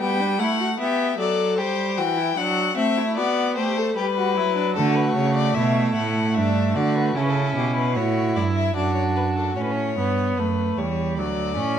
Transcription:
0.00 G3 B3 G5
0.20 D4
0.39 A3 E4 F#5
0.60 F#4
0.79 B3 G4 E5
1.18 F#3 A4 D5
1.58 G3 G4 C5
1.97 E3 F#4 G5
2.17 E4
2.37 F#3 D4 F#5
2.76 A3 C4 E5
2.97 E4
3.17 B3 F#4 D5
3.56 A3 G4 C5
3.77 A4
3.96 G3 G4 B4
4.17 F#4
4.37 F#3 E4
4.57 D4
4.76 D3 A3 F#4 A4
4.96 B4
5.16 C#3 C#5
5.35 D5
5.55 B2 E4 E5
5.95 A2 F#5
6.35 G2 D4 E5
6.76 D3 F#4 D5
6.95 B4
7.16 C#3 C#4 E4 A4
7.24 B4
7.30 A4
7.56 B2 G4
7.76 B4
7.96 A2 E4 F#4 C#5
8.36 G2 E4 D5
8.56 E5
8.76 F#2 D4 F#4 D5
8.95 C#5
9.16 B4
9.36 A4
9.56 A2 C#4 C#5
9.63 B4
9.70 C#5
9.97 G2 B3
10.37 F#2 A3 B4
10.78 E2 G3 C#5
11.17 D2 F#3 D5
11.57 A2 C#4

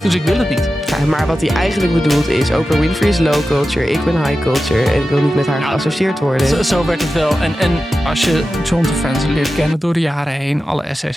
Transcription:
Already playing: G2 D3 G3 A#3 D4 G4 A#4 D#5
0.27 G1 A#3 D4 G4 D5, kick, closed hi-hat
0.57 G1 A#3 D4 G4, kick, closed hi-hat
0.88 G1 A#3 D4 A4, snare, closed hi-hat
1.04 mid tom
1.19 A1 A#3 D4 G4, kick, closed hi-hat
1.50 A#1 A#3 D4 F4 G4, kick, closed hi-hat
1.80 A#1 A#3 D4 F4 A#4, closed hi-hat
2.11 A#1 A#3 D4 F4, snare, closed hi-hat
2.41 A#2 A#3 D4 F4, kick, closed hi-hat
2.72 A#1 A#3 D4 F4 A#4, kick, closed hi-hat
3.02 A#1 A#3 D4 F4 C5, kick, closed hi-hat
3.33 A#1 A#3 D4 F4, snare, closed hi-hat
3.49 mid tom
3.64 C2 A#3 D4 F4, closed hi-hat
3.94 D2 D3 A3 D4 F#4, closed hi-hat
4.25 D2 A3 D4 A4, closed hi-hat
4.56 D2 A3 D4 F#4, snare, closed hi-hat
4.86 D3 A3 D4 F#4 A4, kick, closed hi-hat
5.17 A3 D4 F#4
5.48 A3 D4 F#4
5.78 A3 D4 F#4
6.09 A3 D4 F#4
6.39 G1 A#3 D4 G4 D5 A#5, kick, closed hi-hat, crash
6.70 G1 A#3 D4 G4, closed hi-hat, cowbell
7.01 G1 A#3 D4 G4, snare, closed hi-hat
7.31 G2 A3 A#3 D4 G4, kick, closed hi-hat
7.62 G1 A#3 D4 G4, kick, closed hi-hat
7.92 G1 A#3 D4 G4, kick, closed hi-hat
8.23 G1 A#3 D4 G4, snare, closed hi-hat
8.39 mid tom
8.54 F1 A#3 D4 G4, closed hi-hat
8.84 G1 A#3 D4 A4 C5, closed hi-hat
9.15 G1 A#3 D4 G4, closed hi-hat, cowbell
9.45 G1 A#3 D4 G4, snare, closed hi-hat

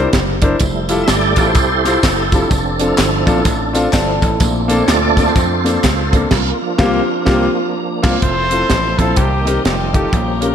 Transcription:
Already playing: C3
0.13 F#1, kick, snare, closed hi-hat
0.42 D4 E4 A#4 C5, kick, closed hi-hat
0.60 F1 G3 A3 E4, kick, closed hi-hat, tambourine
0.89 E4 F4 G4 A4, closed hi-hat, tambourine
1.03 E5
1.08 G1 G4 A4 D5, snare, clap, closed hi-hat, tambourine
1.36 A1 E4 F4 G4 A4, kick, snare, closed hi-hat, tambourine
1.46 E4 A4 C5
1.55 C2, kick, closed hi-hat, tambourine
1.85 E4 F4 G4 C5, snare, closed hi-hat, tambourine
2.03 F#1 G4, kick, snare, clap, closed hi-hat, tambourine
2.32 C4 D4 E4 F4 G4 A4, kick, closed hi-hat, tambourine
2.51 F1, kick, closed hi-hat, tambourine
2.79 F3 C4 D4 E4 F4 A4, closed hi-hat, tambourine
2.98 G1, snare, clap, closed hi-hat, tambourine
3.26 A#1 C4 D4 F4 A4, kick, closed hi-hat, tambourine
3.45 A1, kick, closed hi-hat, tambourine
3.73 C4 D4 F4 A4 F5, closed hi-hat, tambourine
3.93 G1 F3 C4 E4 A4 D5 A5, kick, snare, clap, closed hi-hat, tambourine
4.21 A1 E4 A4, kick, closed hi-hat, tambourine
4.40 A#1 A#2 A3 C4 D4, kick, closed hi-hat, tambourine
4.68 A#3 C4 D4 A4, closed hi-hat, tambourine
4.84 C#5
4.88 D2 F4 A4 D5, snare, clap, closed hi-hat, tambourine
5.16 A#3 C4 D4 A4, kick, snare, closed hi-hat, tambourine
5.27 F4 A4 C5
5.36 F2 A3 C4 D4, kick, closed hi-hat, tambourine
5.64 A#3 C4 D4 A4, snare, closed hi-hat, tambourine
5.84 C#2, kick, snare, clap, closed hi-hat, tambourine
6.12 A#3 C4 D4 A4 A#4, kick, closed hi-hat, tambourine
6.31 C2 A#3 F4, kick, snare, crash
6.62 F3 A#3 D4
6.78 C2 A#3 C4 F4 G4, kick, snare
7.25 C2 A#3 C4 F4 G4, kick, snare
8.03 C2 A#3 C4 F4, kick, snare, crash
8.22 F1 F3 A3 C4 E4 A4 C5 E5 A5, kick, closed hi-hat
8.50 C4 E4 F4 A4, closed hi-hat
8.70 A1, kick, snare, closed hi-hat
8.98 A#1 C4 E4 F4 A4 C5, kick, snare, closed hi-hat
9.16 C2 C3 D#3 G3 A#3 G4 D#5 G5 A#5, kick, closed hi-hat
9.45 C4 D#4 G4 A#4, snare, closed hi-hat
9.65 F1 A3 C4 F4 G4 F5 A5, snare, closed hi-hat
9.93 D#4 F4 G4 A4, kick, closed hi-hat
10.12 A#1 A#2 F3 A#3 C#4 G4 C#5 G5 A#5, kick, closed hi-hat
10.40 C#4 F4 G4 A#4, closed hi-hat

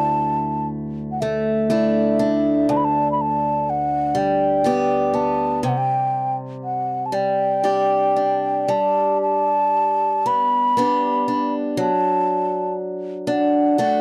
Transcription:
Already playing: D2 A3 E4 A5
1.11 F#5
1.21 A3 E5
1.70 A3 D4 E4
2.19 D4
2.69 D2 A5
2.77 B5
2.84 A5
3.12 B5
3.21 A5
3.70 F#5
4.15 G3 G5
4.64 G3 B3 G4
5.14 B3 A5
5.63 C3 G5
5.69 F#5
5.77 G5
6.64 F#5
7.06 A5
7.12 G3 G5
7.64 G3 D4 G4
8.16 D4
8.68 G3 A5
9.22 A5
10.26 B3 B5
10.77 B3 D4 G4
11.28 D4
11.77 F#3 A5
13.27 D4 F#5
13.78 A3 D4 F#4

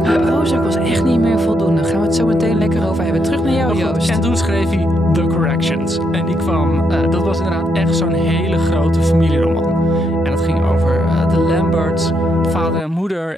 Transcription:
Already playing: E2 E3 G3 E4 F#4 A4 B4 E5
0.08 E4

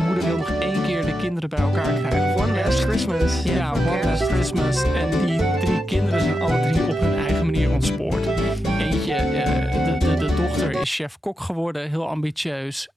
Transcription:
Already playing: E2 E3 G3 C#4 E4 A4
0.21 E3 G3 C#4 E4 G4 A4 E5
0.38 F#4 D5
0.48 D2 D3 F#3 A3 C#4 F#4 A4
0.74 D3 F#3 A3 C#4 F#4 A4
1.02 A1 D3 F#3 A3 C#4 F#4 A4
1.57 G2 D3 F#3 B3 D4 G4
1.73 G4 E5
1.84 B2 D3 F#3 B3 D4 G4
2.11 F#2 D3 F#3 B3 D4 G4 B4 F#5
2.37 G2 D3 F#3 B3 D4 F#4 G4 D5
2.66 C2 C3 G3 B3 E4 G4 C5
2.93 E2 C3 G3 B3 E4 G4
3.09 E4 B4
3.21 D2 C3 G3 B3 E4 G4
3.47 C2 C3 G3 B3 E4 G4
3.75 B1 D3 F#3 B3 D4 G4 B4 G5
3.91 muted upright bass stroke
4.03 A1 D3 F#3 B3 D4 G4
4.20 G4 E5
4.29 B1 D3 F#3 B3 D4 G4
4.57 C2 D3 F#3 B3 D4 F#4 G4 D5
4.74 F#4 C5
4.85 D2 D3 A3 C4 F#4 A4
5.00 F#4 D5
5.12 E2 D3 A3 C4 F#4 A4
5.28 G4 E5
5.39 F#2 D3 A3 C4 F#4 A4 F#5
5.54 C5 A5
5.66 A2 D3 A3 C4 F#4 A4
5.92 G2 D3 F#3 B3 D4 G4
6.11 G4 E5
6.20 F#2 D3 F#3 B3 D4 G4
6.48 B2 D3 F#3 B3 D4 G4 B4 F#5
6.75 A2 D3 F#3 B3 D4 F#4 G4 D5
6.91 G4 E5
7.02 G2 G3 D4 E4 B4
7.17 muted upright bass stroke
7.29 D2 G3 D4 E4 B4
7.55 B1 G3 D4 E4 B4
7.83 D2 G3 D4 E4 B4
8.10 A1 E3 G3 C#4 E4 A4
8.26 G4 E5
8.36 G#1 E3 G3 C#4 E4 A4
8.64 A1 E3 G3 C#4 E4 A4 C#5 G5
8.90 C#2 E3 G3 C#4 E4 A4
9.07 A4 F#5, muted upright bass stroke
9.19 D2 D3 A3 C4 F#4 A4
9.46 C2 D3 A3 C4 F#4 A4
9.72 D2 D3 A3 C4 F#4 A4
10.00 E2 D3 A3 C4 F#4 A4 D5
10.17 G4 E5
10.28 D2 D3 F#3 A3 C#4 F#4 A4 D5
10.54 D3 F#3 A3 C#4 F#4 A4
10.59 D5
10.73 F#4 C#5

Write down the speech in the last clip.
Moeder wil nog één keer de kinderen bij elkaar krijgen. Voor One kerst. Last Christmas. Ja, One kerst. Last Christmas. En die drie kinderen zijn alle drie op hun eigen manier ontspoord. Eentje, eh, de, de, de dochter is chef-kok geworden, heel ambitieus.